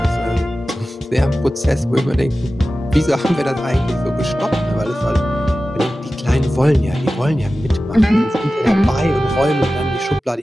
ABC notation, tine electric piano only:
X:1
M:4/4
L:1/16
Q:"Swing 16ths" 1/4=94
K:Cdor
V:1 name="Tine electric piano"
[B,FAd]4 z3 [B,FAcd]4- [B,FAcd] z4 | [C,B,EF_d=d]4 z2 [C,B,EFd]2 z2 [C,B,EFd]4 z2 | [C,E,B,Fcd]4 z3 [C,B,EFe]4- [C,B,EFe] z4 | [F,EGA]4 z2 [F,EGc]2 z2 [F,EGc]4 z2 |]